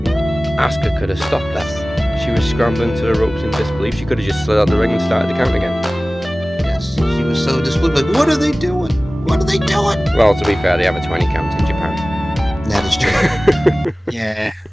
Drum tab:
HH |xxxxxx|xxxxxx|xxxxxx|xxxxxx|
CP |---x--|---x--|---x--|---x--|
BD |o-o--o|o-o---|o-o--o|o-o--o|

HH |xxxxxx|xxxxxx|
CP |---x--|---x--|
BD |o-o--o|o-o---|